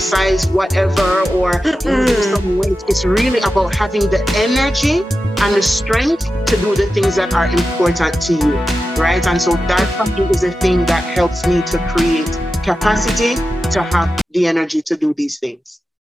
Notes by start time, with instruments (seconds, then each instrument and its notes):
Already playing: analog synth pad E4 F#4 A4
0.15 analog synth bass F#1, closed hi-hat
0.29 analog synth bass F#1
0.43 analog synth bass F#2, kick, closed hi-hat
0.70 analog synth bass F#2, closed hi-hat
0.84 analog synth bass F#2
0.98 analog synth bass F#1, snare, closed hi-hat
1.25 analog synth bass F#1, kick, closed hi-hat
1.39 analog synth bass F#1
1.53 analog synth bass F#1, kick, closed hi-hat
1.80 analog synth bass F#1, closed hi-hat
1.94 analog synth bass F#1
2.08 analog synth bass F#1, snare, closed hi-hat
2.35 analog synth bass F#1, kick, closed hi-hat
2.49 analog synth bass F#1
2.63 analog synth bass A1, analog synth pad A3 B4 C#5, kick, closed hi-hat
2.90 analog synth bass A1, closed hi-hat
3.04 analog synth bass A1
3.18 analog synth bass A1, snare, closed hi-hat
3.46 analog synth bass A1, kick, closed hi-hat
3.60 analog synth bass A1
3.73 analog synth bass A1, kick, closed hi-hat
4.01 analog synth bass A1, closed hi-hat
4.14 analog synth bass A1
4.28 analog synth bass A1, snare, closed hi-hat
4.55 analog synth bass A1, closed hi-hat
4.69 analog synth bass A1
4.83 analog synth bass A2, kick, closed hi-hat
5.10 analog synth bass A2, closed hi-hat
5.24 analog synth bass A2
5.38 analog synth bass A1, snare, closed hi-hat
5.66 analog synth bass A1, kick, closed hi-hat
5.79 analog synth bass A1
5.93 analog synth bass A1, kick, closed hi-hat
6.20 analog synth bass A1, closed hi-hat
6.34 analog synth bass A1
6.48 analog synth bass A1, snare, closed hi-hat
6.76 analog synth bass A1, kick, closed hi-hat
6.90 analog synth bass A2
7.03 analog synth bass B1, synth arpeggio sound E3, electric grand piano B3 E4 F#4 B4 F#5, analog synth pad B3 E5 F#5, kick, closed hi-hat
7.31 analog synth bass B1, synth arpeggio sound F#3, closed hi-hat
7.45 analog synth bass B1
7.58 analog synth bass B1, synth arpeggio sound B3, snare, closed hi-hat
7.86 analog synth bass B1, synth arpeggio sound E4, kick, closed hi-hat
7.99 analog synth bass B1
8.13 analog synth bass B1, synth arpeggio sound E3, kick, closed hi-hat
8.41 analog synth bass B1, synth arpeggio sound F#3, electric grand piano B3 E4 F#4 B4 A5, closed hi-hat
8.55 analog synth bass B1
8.68 analog synth bass B1, synth arpeggio sound B3, snare, closed hi-hat
8.96 analog synth bass B1, synth arpeggio sound E4, closed hi-hat
9.10 analog synth bass B1
9.24 analog synth bass F#1, synth arpeggio sound E3, electric grand piano B3 E4 F#4 B4 F#5, kick, closed hi-hat
9.51 analog synth bass F#1, synth arpeggio sound F#3, closed hi-hat
9.65 analog synth bass F#1
9.78 analog synth bass B1, synth arpeggio sound B3, snare, closed hi-hat
10.06 analog synth bass B1, synth arpeggio sound E4, kick, closed hi-hat
10.20 analog synth bass B1
10.34 analog synth bass B1, synth arpeggio sound E3, kick, closed hi-hat
10.61 analog synth bass B1, synth arpeggio sound F#3, electric grand piano B3 E4 F#4 B4 F#5, closed hi-hat
10.75 analog synth bass B1
10.89 analog synth bass B1, synth arpeggio sound B3, snare, closed hi-hat
11.16 analog synth bass B1, synth arpeggio sound E4, kick, closed hi-hat
11.30 analog synth bass B1
11.44 analog synth bass E1, electric grand piano E3 E4 F#4 B4 F#5, synth arpeggio sound E3, analog synth pad E4 F#4, kick, closed hi-hat
11.71 analog synth bass E1, synth arpeggio sound F#3, closed hi-hat
11.85 analog synth bass E1
11.99 analog synth bass E1, synth arpeggio sound B3, snare, closed hi-hat
12.26 analog synth bass E1, synth arpeggio sound E4, kick, closed hi-hat
12.40 analog synth bass E1
12.54 analog synth bass E1, synth arpeggio sound E3, kick, closed hi-hat
12.81 analog synth bass E1, electric grand piano E3 E4 F#4 B4 A5, synth arpeggio sound F#3, closed hi-hat
12.95 analog synth bass E1
13.09 analog synth bass E1, synth arpeggio sound B3, snare, closed hi-hat
13.36 analog synth bass E1, synth arpeggio sound E4, closed hi-hat
13.50 analog synth bass E1
13.64 analog synth bass E2, electric grand piano E3 E4 F#4 B4 F#5, synth arpeggio sound E3, kick, closed hi-hat
13.91 analog synth bass E2, synth arpeggio sound F#3, closed hi-hat
14.05 analog synth bass E2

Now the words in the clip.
size whatever or some weight. It's really about having the energy and the strength to do the things that are important to you, right? And so that for me is a thing that helps me to create capacity to have the energy to do these things.